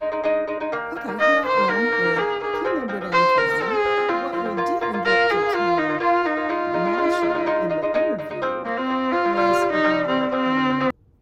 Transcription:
0.00 D#4
0.12 G#3 D#4
0.24 G#3 D#4
0.47 G#3 D#4
0.60 G#3 D#4
0.72 D#3 A#3
0.95 D#3 A#3
1.08 D#3 A#3
1.20 D#3 A#3 D#5
1.45 D#3 A#3 C5
1.56 D#3 A#3
1.68 D#3 A#3 A#4
1.91 D#3 A#3
2.04 D#3 A#3
2.16 D#3 A#3 G#4
2.40 D#3 A#3 G#4
2.53 D#3 A#3
2.65 F3 C4
2.88 F3 C4
3.01 F3 C4
3.12 F3 C4 C5
3.37 F3 C4 A#4
3.49 F3 C4
3.61 F3 C4 G#4
3.85 F3 C4
3.97 F3 C4
4.09 F3 C4 F4
4.32 F3 C4 F4
4.44 F3 C4
4.57 A#3 F4
4.81 A#3 F4
4.93 A#3 F4
5.06 A#3 F4 A#4
5.30 A#3 F4 G#4
5.42 A#3 F4
5.53 A#3 F4
5.77 A#3 D#4 F4
5.89 A#3 F4
6.00 A#3 F4
6.25 A#3 D#4 F4
6.37 A#3 F4
6.49 G#3 D#4 F4
6.73 G#3 D#4
6.85 G#3 D#4
6.98 G#3 D#4
7.22 G#3 D#4
7.34 G#3 D#4
7.46 G#3 D#4
7.69 G#3 D#4
7.82 G#3 D#4
7.94 G#3 D#4
8.18 G#3 D#4
8.30 G#3 D#4
8.42 F3 C4
8.64 F3 A#3 C4
8.77 F3 C4
8.90 F3 C4
9.12 F3 C4 F4
9.24 F3 C4
9.36 C3 G3 F4
9.61 C3 G3
9.72 C3 G3 D#4
9.84 C3 G3
10.08 C3 G3 C4
10.20 C3 G3
10.32 F3 C4
10.56 F3 C4
10.69 F3 C4
10.80 F3 A#3 C4

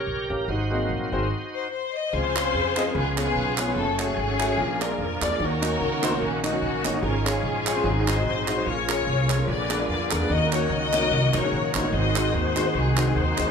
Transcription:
Already playing: G4 A#4 C#5
0.07 A#1
0.30 A1 C#4 G4 A#4 F5
0.48 G#1 G#2 D#4 F#4 C5
0.70 F#3 A#3 C4 F#4 G#4 D#5
0.89 A#1
1.12 G#1 C4 F#4 G#4 C5
1.54 C5
1.73 C5
1.95 D#5
2.13 C#2 C#3 F3 C4 C#4 F4 G#4 C5
2.36 C4 F4 G#4 C#5, clap
2.54 F2
2.76 C4 F4 G#4 D#5, clap
2.86 C4 F4 G#4 A#4
2.95 C#2 C#3 B3 F4 G#4
3.17 B3 F4 G#4 C#5, clap
3.26 B3 F4 G#4 C#5
3.35 B1
3.58 B3 F4 G#4 C#5, clap
3.68 B3 F4 G#4 C#5
3.76 F#1 F#3 A3 C#4 A4
3.99 A3 C#4 F#4 G#4 C#5, clap
4.17 G#1
4.40 A3 F#4 G#4 C#5, clap
4.48 A3 F#4 G#4 C#5
4.58 A#1 A#2 F3 A#3 D4
4.81 A#3 F4 G#4 A#4 D5, clap
4.90 A#3 F4 G#4 D5
4.98 F2 A#4
5.21 E2 A#3 F4 G#4 D5, clap
5.31 A#3 F4 G#4 D5
5.40 D#2 D#3 C#4 F#4 A#4
5.62 A#3 D#4 F#4 C#5, clap
5.80 C#2
6.02 A#3 D#4 F#4 C5, clap
6.11 A#3 D#4 F#4 C#5
6.21 A#1 A#3 C#4 F#4
6.43 A#3 C#4 D#4 F#4 D#5, clap
6.52 A#3 D#4 F#4 C#5
6.62 A#1
6.84 A1 A#3 D#4 F#4 C#5, clap
6.93 A#3 D#4 F#4 D#5
7.02 G#1 G#2 F3 G#3 C#4 F4 G#4 A#4
7.25 G#3 C#4 F4 G#4 C#5, clap
7.43 A#1
7.66 G#3 C#4 F4 C#5, clap
7.75 G#3 C#4 F4 C5
7.84 G#1 G#2 F#3 C4 D#4
8.07 G#3 D#4 F#4 C5, clap
8.16 G#3 D#4 F#4 D#5
8.25 A#1 C5
8.48 G#3 D#4 F#4 C5, clap
8.57 G#3 D#4 F#4 C5
8.65 A#1 A#2 F3 A#3 C#4 F4 G#4 C#5
8.88 G#3 C#4 F4 G#4 A#4 C#5, clap
9.07 C2
9.29 G#3 C#4 F4 C#5, clap
9.37 G#3 C#4 F4 A#4
9.47 A#1 A#2 D3 B3 F4 G#4 D5
9.69 A#3 D4 G#4 B4, clap
9.78 A#3 D4 G#4 D5
9.89 F2 D5
10.11 E2 A#3 D4 G#4 A#4 D5, clap
10.20 A#3 D4 G#4 B4
10.29 D#2 D#3 C#4 F#4 A#4 D#5
10.52 A#3 D#4 F#4 C#5, clap
10.70 C#2 F#4 A#4 D#5
10.93 A#3 D#4 F#4 C#5, clap
11.02 A#3 D#4 F#4 C#5
11.11 C2
11.34 A#1 A#3 D#4 F#4 A#4 C#5, clap
11.43 A#3 D#4 F#4 G#4
11.52 A#1
11.74 A1 A#3 D#4 F#4 C5 C#5, clap
11.84 A#3 D#4 F#4 C#5
11.92 G#1 G#2 G#3 C4 F#4 C5 D#5
12.16 G#3 D#4 F#4 C5, clap
12.34 D#2 D#4 F#4 C5
12.56 G#3 D#4 F#4 C5, clap
12.65 G#3 D#4 F#4 C5
12.74 C2 C4 D#4 G#4
12.97 G#3 D#4 F#4 C5, clap
13.06 G#3 D#4 F#4 C5
13.16 D#2 D#4 F#4 C5
13.38 D2 G#3 D#4 F#4 D#5, clap
13.47 G#3

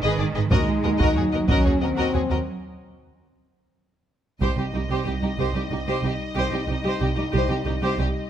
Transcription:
Already playing: D#3
0.02 G#1 G#4 B4 D#5
0.18 G#1 G#4 D5
0.35 G#1 G#4 B4 D#5
0.51 D#2 G#3 D#4 F#4 A#4 D#5, taiko
0.83 D#2 F#4 A#4 D#5
0.99 D#2 F#4 A#4 D#5, taiko
1.16 D#2 F#3 F#4 G#4 C#5
1.32 D#2 F#4 A#4 D#5
1.48 D#2 C#4 F#4 A#4 D#5, taiko
1.64 D#2 F#4 G#4 C#5
1.79 D#2 C4 F#4 A#4 D#5
1.96 D#2 F#4 A#4 D#5
2.13 D#2 F#4 G#4 C#5
2.30 D#2 F#4 A#4 D#5
4.40 C2 G3 D#4 G4 C5 D#5, taiko
4.57 C2 G4
4.73 C2 D#4 G4
4.90 C2 G4 C5
5.06 C2 G4
5.22 C2 D#4 G4
5.38 C2 G4 C5
5.54 C2 G4
5.70 C2 D#4 G4
5.87 C2 G4 C5
6.03 C2 G4
6.35 C2 G4 C5
6.51 C2 G4
6.67 C2 G4
6.71 D#4
6.83 C2 G4 C5
6.99 C2 G4
7.16 C2 D#4 G4
7.32 C2 G4 C5
7.48 C2 G4
7.65 C2 D#4 G4
7.81 C2 G4 C5
7.98 C2 G4

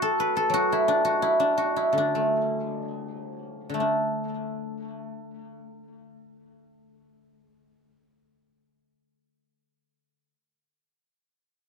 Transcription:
Already playing: F#3 D4 E4 F#4
0.02 A4
0.20 B4
0.37 A4
0.50 F#3
0.54 F#4
0.72 E4
0.88 D4
1.05 F#4
1.22 E4
1.40 D4
1.58 F#4
1.76 E4
1.93 D3
1.98 D4
2.15 A3
3.70 D3
3.74 A3
3.80 D4

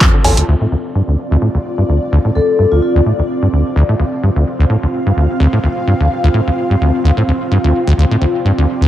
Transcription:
Already playing: C4 F4 A4
0.01 F2, kick, clap, closed hi-hat
0.14 D3
0.24 A1 E2, open hi-hat, cowbell
0.37 D2, closed hi-hat
0.48 D2 C4 F4 D5
0.61 A2
0.71 D2
0.95 G2
1.08 D2
1.31 D2
1.42 A2
1.55 D2
1.78 G2
1.89 D2
2.12 D2
2.25 A2
2.35 D2 A4
2.59 G2
2.72 D2 F4
2.82 F4
2.95 D2
3.06 A2
3.19 D2
3.42 G2
3.53 D2
3.76 D2
3.89 A2
3.99 D2
4.23 G2 F5
4.36 D2
4.59 D2
4.70 A2
4.83 D2
5.06 G2
5.17 D2
5.40 D2
5.53 A2
5.64 D2
5.87 G2
6.00 D2
6.23 D2
6.34 A2
6.47 D2
6.70 G2
6.81 D2
7.04 D2
7.17 A2
7.28 D2
7.51 G2
7.64 D2
7.87 D2
7.98 D2 D5
8.11 A2
8.21 D2
8.45 G2
8.58 D2
8.81 D2

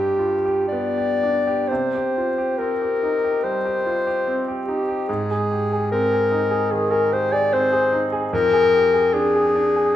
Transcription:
Already playing: G2 G4
0.19 F4
0.45 G4
0.68 D5
0.72 B3
0.97 G4
1.23 D4
1.47 G4
1.69 C3 C5
1.95 G4
2.17 F4
2.38 G4
2.58 C4 A#4
2.82 G4
3.03 D#4
3.24 G4
3.43 G3 C5
3.65 G4
3.86 F4
4.07 G4
4.27 C4
4.48 G4
4.67 D#4 G4
4.88 G4
5.08 G#2 G#4
5.31 G#4
5.52 G4
5.72 G#4
5.92 C4 A#4
6.13 G#4
6.32 D#4
6.51 G#4
6.71 D#3 G#4
6.91 G#4 A#4
7.12 G4 C5
7.32 G#4 D5
7.53 C4 C5
7.72 G#4
7.92 D#4
8.12 G#4
8.33 F2 A#4
8.53 G#4
8.74 G4
8.93 G#4
9.13 D4 G#4
9.35 G#4
9.55 D4
9.76 G#4

